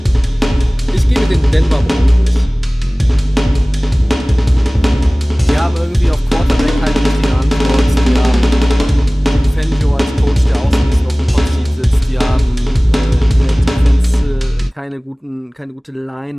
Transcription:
0.05 1.05 D#1 loud
0.05 kick loud
0.05 ride medium
0.15 snare soft
0.24 ride medium
0.42 snare loud
0.42 ride medium
0.52 kick medium
0.61 ride medium
0.79 ride medium
0.88 snare soft
0.97 kick loud
0.97 ride medium
1.07 1.82 G#1 medium
1.16 snare loud
1.16 ride medium
1.25 ride soft
1.34 kick medium
1.34 ride medium
1.44 snare medium
1.53 kick loud
1.53 ride medium
1.62 snare soft
1.71 snare medium
1.71 ride medium
1.80 2.44 A#1 loud
1.80 kick loud
1.90 snare loud
1.90 ride medium
1.99 kick medium
2.08 snare soft
2.08 ride medium
2.26 ride medium
2.36 snare soft
2.45 2.83 D#1 loud
2.63 ride medium
2.81 2.98 F#1 loud
2.81 ride medium
3.00 4.00 G1 medium
3.00 kick loud
3.00 ride medium
3.10 snare soft
3.19 ride medium
3.37 snare loud
3.37 ride medium
3.46 kick loud
3.55 ride medium
3.74 ride medium
3.83 snare soft
3.92 kick medium
3.92 ride medium
4.01 4.77 C2 medium
4.11 snare loud
4.11 ride medium
4.20 ride soft
4.29 kick loud
4.29 ride medium
4.38 snare medium
4.47 kick loud
4.47 ride medium
4.57 snare soft
4.66 snare medium
4.66 ride medium
4.75 5.84 D2 loud
4.75 kick loud
4.84 snare loud
4.84 ride medium
4.93 kick loud
5.02 snare soft
5.02 ride medium
5.21 ride medium
5.30 snare soft
5.39 kick loud
5.39 open hi-hat medium
5.49 snare loud
5.58 ride medium
5.76 ride medium
5.95 6.94 D#1 loud
5.95 kick loud
5.95 ride medium
6.04 snare soft
6.13 ride medium
6.32 snare loud
6.32 ride medium
6.41 kick loud
6.50 snare loud
6.50 ride medium
6.59 snare loud
6.59 ride medium
6.68 snare loud
6.68 ride medium
6.78 snare soft
6.87 snare loud
6.87 ride medium
6.96 7.71 G#1 medium
6.96 snare loud
6.96 ride medium
7.05 snare loud
7.05 ride medium
7.15 ride soft
7.24 snare loud
7.24 ride medium
7.33 kick medium
7.42 ride medium
7.51 snare loud
7.51 ride medium
7.60 snare medium
7.60 ride medium
7.65 snare medium
7.65 ride medium
7.69 8.78 A#1 loud
7.69 snare medium
7.69 ride medium
7.74 snare medium
7.74 ride medium
7.79 snare loud
7.79 ride medium
7.88 kick medium
7.97 snare loud
7.97 ride medium
8.06 snare loud
8.06 ride medium
8.16 snare loud
8.16 ride medium
8.25 snare loud
8.25 ride medium
8.34 snare loud
8.34 ride medium
8.43 snare loud
8.43 ride medium
8.52 snare loud
8.52 ride medium
8.62 snare loud
8.62 ride medium
8.71 snare loud
8.71 ride medium
8.80 8.88 F#1 medium
8.80 snare loud
8.80 ride medium
8.89 9.89 G1 loud
8.89 kick loud
8.89 ride medium
8.98 snare soft
9.07 ride medium
9.26 snare loud
9.26 ride medium
9.35 kick loud
9.44 ride medium
9.63 ride medium
9.72 snare soft
9.81 kick medium
9.81 ride medium
9.90 10.66 C2 medium
9.99 snare loud
9.99 ride medium
10.09 ride soft
10.18 kick loud
10.18 ride medium
10.27 snare medium
10.36 kick loud
10.36 ride medium
10.46 snare soft
10.55 snare medium
10.55 ride medium
10.64 11.73 D2 loud
10.64 kick loud
10.73 snare loud
10.73 ride medium
10.82 kick loud
10.92 snare soft
10.92 ride medium
11.10 ride medium
11.19 snare soft
11.28 kick loud
11.28 open hi-hat medium
11.38 snare loud
11.47 ride medium
11.65 ride medium
11.84 12.83 D#1 loud
11.84 kick loud
11.84 ride medium
11.93 snare soft
12.02 ride medium
12.20 snare loud
12.20 ride medium
12.30 kick loud
12.39 ride medium
12.57 ride medium
12.67 snare soft
12.76 kick loud
12.76 ride medium
12.85 13.60 G#1 medium
12.94 snare loud
12.94 ride medium
13.03 ride soft
13.12 kick loud
13.12 ride medium
13.22 snare medium
13.31 kick loud
13.31 ride medium
13.40 snare soft
13.49 snare medium
13.49 ride medium
13.58 14.22 A#1 loud
13.58 kick loud
13.68 snare loud
13.68 ride medium
13.77 kick loud
13.86 snare soft
13.86 ride medium
14.04 ride medium
14.14 snare soft
14.23 14.61 D#1 medium
14.41 ride medium
14.59 14.72 F#1 loud
14.59 ride medium

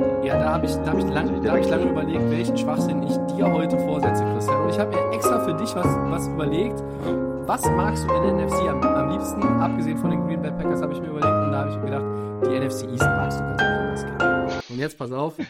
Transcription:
0.00 0.34 C#2 medium
0.00 0.35 G#3 soft
0.00 0.35 C#4 soft
0.00 0.35 C5 medium
0.00 0.35 C#5 medium
0.00 0.35 F5 medium
0.31 0.62 D#2 medium
0.31 1.53 D#5 medium
0.62 0.90 C#4 soft
0.62 0.90 A#4 soft
0.93 1.20 G3 soft
0.93 1.20 C#4 soft
0.93 1.20 A#4 soft
1.24 1.51 C#4 soft
1.24 1.51 A#4 soft
1.52 1.81 G3 soft
1.52 1.81 C#4 soft
1.52 1.82 A#4 soft
1.52 2.15 C5 medium
1.84 2.12 C#4 soft
1.84 2.13 A#4 soft
2.14 2.46 A#2 medium
2.14 3.71 A#4 medium
2.47 2.75 C#4 soft
2.47 2.75 C5 soft
2.77 3.06 F3 soft
2.77 3.06 C#4 soft
2.77 3.06 C5 soft
3.09 3.37 C#4 soft
3.09 3.37 C5 soft
3.40 3.69 F3 soft
3.40 3.69 C#4 soft
3.40 3.69 C5 soft
3.40 3.99 F5 soft
3.40 4.00 C#6 soft
3.46 4.02 C7 soft
3.72 4.00 C#4 soft
3.72 4.00 C5 soft
4.03 5.82 G#2 medium
4.03 4.46 G#4 medium
4.03 4.49 G#5 medium
4.48 4.91 C5 medium
4.48 4.94 C6 medium
4.64 5.61 G#3 soft
4.94 5.23 C#5 medium
4.94 5.25 C#6 medium
5.24 5.81 C4 soft
5.24 5.82 G4 soft
5.24 5.81 D#5 medium
5.24 5.85 D#6 medium
5.83 7.61 C#2 medium
5.83 7.31 C#4 medium
5.83 7.35 C#6 medium
6.46 7.42 G#3 soft
7.05 7.61 C4 soft
7.05 7.61 F4 soft
7.63 9.40 D#2 medium
7.63 8.07 A#4 medium
7.63 8.09 A#5 medium
8.08 8.51 C5 medium
8.08 8.54 C6 medium
8.23 9.19 G3 soft
8.52 8.81 C#5 medium
8.52 8.83 C#6 medium
8.82 9.40 C#4 soft
8.82 9.40 D#4 soft
8.82 9.39 D#5 medium
8.82 9.43 D#6 medium
9.42 11.18 A#2 medium
9.42 10.89 C#4 medium
9.42 10.92 C#6 medium
10.04 10.99 F3 medium
10.64 11.19 C4 soft
10.64 11.19 F4 medium
11.22 12.97 G#2 medium
11.22 12.97 D#5 medium
11.22 13.00 D#6 loud
11.83 12.77 G#3 medium
12.42 12.97 C4 medium
12.42 12.97 G4 medium
13.00 14.61 C#2 medium
13.00 13.57 F5 medium
13.00 13.60 F6 loud
13.59 14.57 G#3 medium
13.59 14.17 G5 medium
13.59 14.20 G6 loud
14.20 14.61 C4 medium
14.20 14.61 F4 medium
14.20 14.61 F5 medium
14.20 14.61 F6 loud

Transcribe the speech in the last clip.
Ja, da habe ich, da habe ich, lang, da hab ich lange überlegt, welchen Schwachsinn ich dir heute vorsetze, Christian. Und ich habe mir extra für dich was, was überlegt. Ja. Was magst du in der NFC am, am liebsten? Abgesehen von den Green Bay Packers habe ich mir überlegt. Und da habe ich gedacht, die NFC East magst du ganz besonders gerne. Und jetzt pass auf.